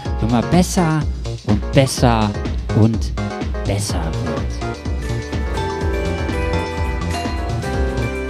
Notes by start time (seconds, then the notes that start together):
Already playing: G#5
0.05 A#1 A#3 F4 G#4 A#4 C#5, kick, closed hi-hat, ride, tambourine
0.18 snare, tambourine
0.29 A#2, open hi-hat, ride, tambourine
0.42 A#3 F4 G#4 A#4 C#5, snare, closed hi-hat, tambourine, high conga
0.53 A#1, kick, snare, closed hi-hat, ride, tambourine, high woodblock
0.66 closed hi-hat, tambourine
0.77 A#2 A#3 F4 G#4 A#4 F5, open hi-hat, ride, tambourine
0.90 closed hi-hat, tambourine
1.01 A#1, kick, closed hi-hat, open hi-hat, tambourine
1.15 tambourine, high conga
1.24 A#2, open hi-hat, ride, tambourine
1.38 closed hi-hat, tambourine
1.49 A#1, kick, snare, closed hi-hat, ride, tambourine
1.62 A#3 F4 G#4 A#4 C#5, tambourine
1.73 A#2, snare, open hi-hat, ride, tambourine, high conga
1.86 closed hi-hat, tambourine, high woodblock
1.97 G#1 G#3 F#4 G#4 C5 D#5, kick, closed hi-hat, ride, tambourine
2.10 ride, tambourine
2.21 G#2, open hi-hat, ride, tambourine
2.34 G#3 F#4 G#4 C5 D#5, kick, closed hi-hat, ride, tambourine, high conga
2.45 G#1, kick, snare, closed hi-hat, ride, tambourine
2.58 closed hi-hat, ride, tambourine
2.69 G#2 G#3 F#4 G#4 C5 F#5, open hi-hat, ride, tambourine
2.82 closed hi-hat, tambourine
2.93 G#1, kick, closed hi-hat, ride, tambourine
3.07 tambourine, high conga
3.17 G#2 G#3 F#4 G#4 C5 F5, open hi-hat, ride, tambourine, high woodblock
3.30 G#3 F#4 G#4 C5 F#5, snare, closed hi-hat, tambourine
3.41 G#1, kick, snare, closed hi-hat, ride, tambourine
3.54 G#3 F#4 G#4 C5 D#5, ride, tambourine
3.65 G#2, open hi-hat, ride, tambourine, high conga
3.78 closed hi-hat, tambourine
3.89 A#1 A#3 F4 G#4 A#4 C#5, kick, closed hi-hat, ride, tambourine
4.02 snare, tambourine
4.13 A#2, open hi-hat, ride, tambourine
4.26 A#3 F4 G#4 A#4 C#5, snare, closed hi-hat, tambourine, high conga
4.37 A#1, kick, snare, closed hi-hat, ride, tambourine, high woodblock
4.50 closed hi-hat, tambourine
4.61 A#2 A#3 F4 G#4 A#4 F5, open hi-hat, ride, tambourine
4.74 closed hi-hat, tambourine
4.85 A#1, kick, closed hi-hat, open hi-hat, tambourine
4.98 tambourine, high conga
5.08 A#2, open hi-hat, ride, tambourine
5.22 closed hi-hat, tambourine
5.33 A#1, kick, snare, closed hi-hat, ride, tambourine
5.46 F3 F4 G#4 A#4 C#5, tambourine
5.57 F2 A5, snare, open hi-hat, ride, tambourine, high conga
5.70 closed hi-hat, tambourine, high woodblock
5.81 F1 F3 D#4 F#4 A4 C#5, kick, closed hi-hat, ride, tambourine
5.95 ride, tambourine
6.05 F2, open hi-hat, ride, tambourine
6.18 F3 D#4 F#4 A4 C#5, kick, closed hi-hat, ride, tambourine, high conga
6.29 F1, kick, snare, closed hi-hat, ride, tambourine
6.42 closed hi-hat, ride, tambourine
6.53 F2 F3 D#4 F#4 A4 F5 A5, open hi-hat, ride, tambourine
6.66 closed hi-hat, tambourine
6.77 F1, kick, closed hi-hat, ride, tambourine
6.90 tambourine, high conga
7.01 F2, open hi-hat, ride, tambourine, high woodblock
7.14 F5, snare, closed hi-hat, tambourine
7.25 F1, kick, snare, closed hi-hat, ride, tambourine
7.38 D#4 F#4 A4 C#5, ride, tambourine
7.49 A#2, open hi-hat, ride, tambourine, high conga
7.62 closed hi-hat, tambourine
7.73 A#1 A#3 F4 G#4 A#4 C#5, kick, closed hi-hat, ride, tambourine
7.86 snare, tambourine
7.97 A#2, open hi-hat, ride, tambourine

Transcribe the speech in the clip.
immer besser und besser und besser wird.